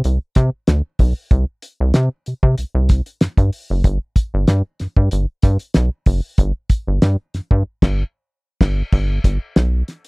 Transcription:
0.04 0.19 C2 medium
0.04 closed hi-hat medium
0.35 0.50 C3 loud
0.35 kick loud
0.35 snare soft
0.35 closed hi-hat medium
0.67 0.82 D2 medium
0.67 snare medium
0.67 closed hi-hat medium
0.99 1.13 B1 medium
0.99 kick medium
0.99 open hi-hat medium
1.31 1.45 C2 loud
1.31 kick loud
1.31 closed hi-hat medium
1.62 closed hi-hat medium
1.80 1.93 C2 medium
1.94 2.09 C3 loud
1.94 snare loud
1.94 closed hi-hat medium
2.26 2.34 C3 medium
2.26 closed hi-hat medium
2.43 2.55 C3 medium
2.43 kick medium
2.58 2.65 C2 soft
2.58 closed hi-hat medium
2.75 3.01 C2 medium
2.89 kick loud
2.89 snare soft
2.89 closed hi-hat medium
3.06 closed hi-hat medium
3.21 3.28 G2 soft
3.21 snare medium
3.21 closed hi-hat medium
3.37 3.50 G2 medium
3.37 kick loud
3.37 closed hi-hat soft
3.53 open hi-hat medium
3.70 3.83 F#1 medium
3.84 3.99 G1 medium
3.84 kick loud
3.84 closed hi-hat medium
4.16 kick medium
4.16 closed hi-hat medium
4.34 4.46 G1 loud
4.48 4.62 G2 loud
4.48 snare loud
4.48 closed hi-hat medium
4.80 4.87 G2 medium
4.80 snare soft
4.80 closed hi-hat medium
4.97 5.09 G2 medium
4.97 kick medium
5.11 5.26 G1 medium
5.11 closed hi-hat medium
5.42 5.57 G2 loud
5.42 kick loud
5.42 snare soft
5.42 closed hi-hat medium
5.59 closed hi-hat medium
5.74 5.90 B1 loud
5.74 snare medium
5.74 closed hi-hat medium
6.06 6.21 F#1 medium
6.06 kick medium
6.06 open hi-hat medium
6.38 6.52 G1 loud
6.38 kick loud
6.38 closed hi-hat medium
6.70 kick medium
6.70 closed hi-hat medium
6.87 7.00 G1 medium
7.02 7.17 G2 loud
7.02 snare loud
7.02 closed hi-hat medium
7.34 7.41 G2 soft
7.34 snare soft
7.34 closed hi-hat medium
7.51 7.63 G2 loud
7.51 kick loud
7.82 8.04 G1 loud
7.82 kick loud
7.82 snare loud
7.82 crash medium
8.61 8.83 G1 medium
8.61 kick loud
8.61 snare loud
8.61 crash medium
8.92 9.19 G1 loud
8.92 kick loud
8.92 crash loud
9.24 9.38 G1 medium
9.24 kick medium
9.24 closed hi-hat medium
9.56 9.83 B1 medium
9.56 snare loud
9.56 closed hi-hat medium
9.88 snare soft
9.88 closed hi-hat medium
10.05 closed hi-hat soft

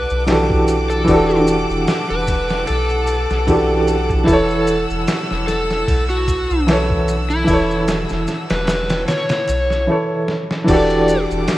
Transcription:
0.00 0.22 E3 medium
0.00 0.23 D4 medium
0.00 0.25 F#4 medium
0.00 0.26 G4 medium
0.00 0.27 A4 medium
0.00 9.84 A4 medium
0.00 0.22 B4 medium
0.00 9.83 F#5 medium
0.00 4.23 D6 medium
0.10 1.05 B1 medium
0.10 maracas soft
0.26 1.03 E3 medium
0.26 1.03 D4 medium
0.26 1.04 F#4 medium
0.26 1.05 G4 medium
0.26 snare loud
0.26 ride medium
0.26 maracas soft
0.31 1.05 A4 medium
0.50 kick medium
0.68 ride medium
0.68 maracas medium
0.90 1.42 A4 medium
0.90 maracas soft
1.04 1.66 E1 loud
1.04 3.42 E3 medium
1.04 3.43 D4 medium
1.04 3.44 F#4 medium
1.04 kick loud
1.04 ride medium
1.04 maracas soft
1.11 3.45 G4 medium
1.11 3.46 A4 loud
1.31 maracas soft
1.47 ride medium
1.47 maracas medium
1.70 1.86 E1 medium
1.70 maracas soft
1.88 snare loud
1.88 ride medium
1.88 maracas soft
2.10 2.65 E1 medium
2.10 2.63 B4 medium
2.10 ride soft
2.27 kick medium
2.27 ride medium
2.27 maracas medium
2.49 snare medium
2.49 maracas soft
2.67 3.27 B1 medium
2.67 4.13 A4 medium
2.67 ride medium
2.67 maracas soft
2.90 ride soft
2.90 maracas soft
3.07 ride medium
3.07 maracas medium
3.30 4.25 B1 medium
3.30 snare soft
3.30 maracas soft
3.47 4.22 E3 medium
3.47 4.24 D4 medium
3.47 4.24 F#4 medium
3.47 4.25 G4 medium
3.47 kick loud
3.47 ride medium
3.47 maracas medium
3.51 4.25 A4 medium
3.87 ride medium
3.87 maracas medium
4.10 kick medium
4.10 maracas soft
4.24 6.62 E3 medium
4.24 6.63 E4 medium
4.24 4.83 A4 medium
4.24 9.83 E6 medium
4.24 kick loud
4.24 ride medium
4.28 4.86 E1 loud
4.28 6.64 A4 medium
4.28 maracas medium
4.33 6.66 C#5 loud
4.50 maracas soft
4.67 ride medium
4.67 maracas medium
4.90 5.06 E1 medium
4.90 maracas soft
5.08 snare loud
5.08 ride medium
5.08 maracas medium
5.31 5.85 E1 medium
5.31 snare soft
5.47 6.03 A4 medium
5.47 snare soft
5.47 ride medium
5.47 maracas medium
5.70 snare soft
5.70 maracas soft
5.88 6.46 B1 medium
5.88 kick loud
5.88 ride medium
5.88 maracas soft
6.09 6.62 F#4 medium
6.09 maracas soft
6.28 kick medium
6.28 ride medium
6.28 maracas medium
6.50 7.45 B1 medium
6.50 maracas soft
6.67 7.43 E3 medium
6.67 7.44 E4 medium
6.67 7.45 A4 medium
6.67 snare loud
6.67 ride medium
6.67 maracas soft
6.71 7.45 C#5 medium
6.90 kick loud
7.08 ride medium
7.08 maracas medium
7.30 7.82 E4 medium
7.30 maracas soft
7.44 8.06 E1 medium
7.44 9.82 E3 medium
7.44 9.83 E4 medium
7.44 kick loud
7.44 ride medium
7.44 maracas medium
7.50 9.85 A4 medium
7.50 9.86 C#5 loud
7.71 maracas soft
7.88 snare loud
7.88 ride medium
7.88 maracas medium
8.09 8.26 E1 medium
8.09 snare soft
8.09 maracas soft
8.27 snare soft
8.27 ride medium
8.27 maracas medium
8.50 9.05 E1 medium
8.50 9.03 B4 medium
8.50 snare medium
8.50 ride medium
8.50 maracas soft
8.67 snare loud
8.67 ride medium
8.67 maracas medium
8.90 snare medium
8.90 ride medium
8.90 maracas soft
9.08 9.88 C#5 medium
9.08 snare medium
9.08 ride medium
9.08 maracas soft
9.29 snare loud
9.29 ride medium
9.29 maracas soft
9.48 9.88 B1 medium
9.48 ride medium
9.48 maracas medium
9.70 snare soft
9.70 maracas soft
9.87 10.63 E3 medium
9.87 10.64 E4 medium
9.87 10.65 A4 medium
9.92 10.65 C#5 medium
10.28 snare medium
10.51 snare medium
10.64 11.57 E3 medium
10.64 11.57 D4 medium
10.64 11.57 F#5 medium
10.64 kick loud
10.64 crash medium
10.64 ride medium
10.64 maracas medium
10.68 11.26 E1 medium
10.68 11.57 F#4 medium
10.68 11.57 G4 medium
10.68 11.57 A4 medium
10.68 11.24 D5 medium
10.68 11.57 D6 loud
10.73 11.57 A4 loud
10.90 maracas soft
11.08 ride medium
11.08 maracas medium
11.31 11.46 E1 medium
11.31 maracas soft
11.48 snare loud
11.48 ride medium
11.48 maracas medium

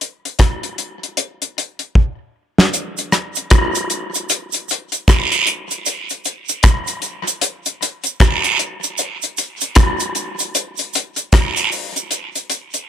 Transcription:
0.01 closed hi-hat medium
0.25 closed hi-hat soft
0.39 kick loud
0.39 cross-stick loud
0.39 closed hi-hat medium
0.63 closed hi-hat medium
0.78 closed hi-hat medium
1.03 closed hi-hat soft
1.17 closed hi-hat loud
1.42 closed hi-hat medium
1.58 closed hi-hat medium
1.79 closed hi-hat soft
1.95 kick loud
2.58 snare medium
2.74 closed hi-hat medium
2.74 cabasa medium
2.97 closed hi-hat medium
2.97 cabasa medium
3.12 cross-stick medium
3.12 closed hi-hat medium
3.12 cabasa soft
3.35 closed hi-hat soft
3.35 cabasa medium
3.50 kick loud
3.50 cross-stick loud
3.50 closed hi-hat medium
3.50 cabasa medium
3.75 closed hi-hat medium
3.75 cabasa soft
3.90 closed hi-hat medium
3.90 cabasa soft
4.14 closed hi-hat medium
4.14 cabasa medium
4.29 closed hi-hat loud
4.29 cabasa medium
4.52 closed hi-hat medium
4.52 cabasa medium
4.69 closed hi-hat medium
4.69 cabasa medium
4.92 closed hi-hat medium
4.92 cabasa soft
5.08 kick loud
5.08 cross-stick loud
5.08 closed hi-hat medium
5.08 cabasa medium
5.08 long guiro medium
5.32 closed hi-hat medium
5.32 cabasa soft
5.47 closed hi-hat medium
5.47 cabasa medium
5.71 closed hi-hat soft
5.71 cabasa medium
5.86 closed hi-hat medium
5.86 cabasa medium
6.10 closed hi-hat medium
6.10 cabasa soft
6.25 closed hi-hat medium
6.25 cabasa soft
6.49 closed hi-hat soft
6.49 cabasa medium
6.63 kick loud
6.63 cross-stick loud
6.63 closed hi-hat medium
6.63 cabasa medium
6.87 closed hi-hat medium
6.87 cabasa soft
7.02 closed hi-hat medium
7.02 cabasa soft
7.27 closed hi-hat medium
7.27 cabasa medium
7.42 closed hi-hat loud
7.42 cabasa medium
7.66 closed hi-hat medium
7.66 cabasa soft
7.82 closed hi-hat medium
7.82 cabasa medium
8.04 closed hi-hat medium
8.04 cabasa medium
8.20 kick loud
8.20 cross-stick loud
8.20 closed hi-hat medium
8.20 cabasa medium
8.20 long guiro medium
8.44 closed hi-hat medium
8.44 cabasa soft
8.59 closed hi-hat medium
8.59 cabasa medium
8.84 closed hi-hat soft
8.84 cabasa medium
8.98 closed hi-hat medium
8.98 cabasa medium
9.22 closed hi-hat medium
9.22 cabasa soft
9.37 closed hi-hat medium
9.37 cabasa soft
9.61 closed hi-hat soft
9.61 cabasa medium
9.75 kick loud
9.75 cross-stick loud
9.75 closed hi-hat loud
9.75 cabasa medium
10.00 closed hi-hat medium
10.00 cabasa soft
10.15 closed hi-hat medium
10.15 cabasa medium
10.39 closed hi-hat medium
10.39 cabasa medium
10.55 closed hi-hat medium
10.55 cabasa medium
10.77 closed hi-hat medium
10.77 cabasa soft
10.94 closed hi-hat medium
10.94 cabasa medium
11.16 closed hi-hat soft
11.16 cabasa medium
11.32 kick loud
11.32 cross-stick loud
11.32 closed hi-hat medium
11.32 cabasa medium
11.32 long guiro medium
11.56 closed hi-hat medium
11.56 cabasa soft
11.72 open hi-hat medium
11.72 cabasa medium
11.96 closed hi-hat soft
11.96 cabasa medium
12.11 closed hi-hat medium
12.11 cabasa medium
12.35 closed hi-hat medium
12.35 cabasa soft
12.50 closed hi-hat medium
12.50 cabasa soft
12.74 closed hi-hat soft
12.74 cabasa medium

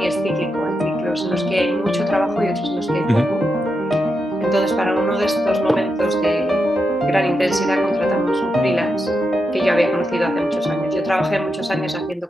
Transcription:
0.03 0.16 D#4 soft
0.03 0.26 D5 medium
0.16 0.29 G3 soft
0.28 0.41 D#3 soft
0.28 0.44 C5 soft
0.41 0.54 A#3 soft
0.54 0.68 D#4 soft
0.54 0.77 A#4 medium
0.67 0.80 G3 soft
0.80 0.93 D#3 soft
0.80 1.11 D#5 medium
0.94 1.07 A#3 soft
1.07 1.20 D#4 soft
1.20 1.32 G3 soft
1.32 1.45 F3 soft
1.32 1.47 D5 medium
1.46 1.59 A#3 soft
1.58 1.72 D4 soft
1.58 1.73 C5 medium
1.73 1.85 G#3 soft
1.86 1.97 F3 soft
1.86 2.08 D5 medium
1.99 2.11 A#3 soft
2.10 2.24 D4 soft
2.10 2.33 D#5 medium
2.26 2.38 G#3 soft
2.36 2.49 F3 soft
2.36 2.88 F5 medium
2.51 2.63 A#3 soft
2.64 2.76 D4 soft
2.77 2.89 G#3 soft
2.88 3.01 D#3 soft
2.88 3.14 A#4 medium
3.04 3.16 A#3 soft
3.16 3.28 D#4 soft
3.16 3.38 D5 medium
3.29 3.41 G3 soft
3.41 3.53 D#3 soft
3.41 3.64 C5 medium
3.54 3.67 A#3 soft
3.66 3.80 D#4 soft
3.66 3.89 A#4 medium
3.79 3.93 G3 soft
3.91 4.05 D#3 soft
3.91 4.44 D#5 medium
4.05 4.19 A#3 soft
4.19 4.32 D#4 soft
4.32 4.43 G3 soft
4.44 4.57 G3 soft
4.44 4.70 C5 medium
4.58 4.71 D#4 soft
4.70 4.84 A#3 soft
4.70 4.96 A#4 medium
4.84 4.97 D#4 soft
4.96 5.09 G3 soft
4.96 5.11 C5 medium
5.10 5.23 A#3 soft
5.22 5.36 D#4 soft
5.22 5.45 D5 medium
5.36 5.49 A#3 soft
5.47 5.60 G3 soft
5.47 5.95 D#5 medium
5.63 5.75 D#4 soft
5.76 5.88 A#3 soft
5.88 6.00 D#4 soft
5.99 6.12 G#3 soft
5.99 6.22 C5 medium
6.14 6.26 D#4 soft
6.24 6.38 G#4 soft
6.24 6.50 D#5 medium
6.38 6.52 C4 soft
6.49 6.63 G#3 soft
6.49 6.73 D5 medium
6.65 6.78 D#4 soft
6.76 6.90 G#4 soft
6.76 7.00 C5 medium
6.89 7.02 C4 soft
7.01 7.15 D3 soft
7.01 7.49 F5 medium
7.15 7.29 C4 soft
7.28 7.41 D4 soft
7.39 7.53 G#3 soft
7.51 7.65 G3 soft
7.51 7.78 A#4 medium
7.64 7.79 D4 soft
7.76 7.92 G4 soft
7.76 8.03 D5 medium
7.90 8.05 A#3 soft
8.03 8.17 G3 soft
8.03 8.19 C5 medium
8.17 8.31 D4 soft
8.27 8.43 G4 soft
8.27 8.52 A#4 medium
8.42 8.56 A#3 soft
8.54 8.68 C3 soft
8.54 9.02 D#5 medium
8.68 8.82 A#3 soft
8.80 8.95 D#4 soft
8.94 9.07 G3 soft
9.07 9.20 G#3 soft
9.07 9.33 C5 medium
9.21 9.35 D#4 soft
9.33 9.48 G#4 soft
9.33 9.57 D#5 medium
9.48 9.61 C4 soft
9.60 9.73 A#3 soft
9.60 9.83 D5 medium
9.74 9.87 D#4 soft
9.85 10.00 G4 soft
9.85 10.01 C5 medium
10.00 10.11 A#3 soft
10.11 10.26 A#3 soft
10.11 10.36 A#4 medium
10.26 10.40 D4 soft
10.39 10.53 G#4 soft
10.39 10.63 D5 medium
10.52 10.66 A#3 soft
10.65 10.79 D#3 soft
10.65 11.15 D5 medium
10.80 10.94 D#4 soft
10.92 11.07 G4 soft
11.06 11.20 A#3 soft
11.19 11.33 D#3 soft
11.19 11.69 D#5 medium
11.34 11.48 D#4 soft
11.47 11.61 G4 soft
11.61 11.75 A#3 soft
11.74 11.87 D#3 soft
11.88 12.02 D#4 soft
12.01 12.12 G4 soft

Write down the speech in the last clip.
es cíclico. Hay ciclos en los que hay mucho trabajo y otros en los que hay poco. Entonces, para uno de estos momentos de gran intensidad, contratamos un freelance que yo había conocido hace muchos años. Yo trabajé muchos años haciendo